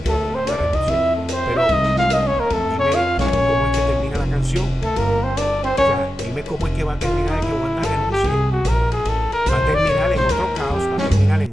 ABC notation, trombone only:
X:1
M:4/4
L:1/8
Q:"Swing" 1/4=147
K:Bblyd
V:1 name="Trombone"
A, C D _E =E A, C E | _E F (3E _D B, A, D F D- | _D4 z3 A, | B, C D C _D z3 |
z8 | z8 | z8 |]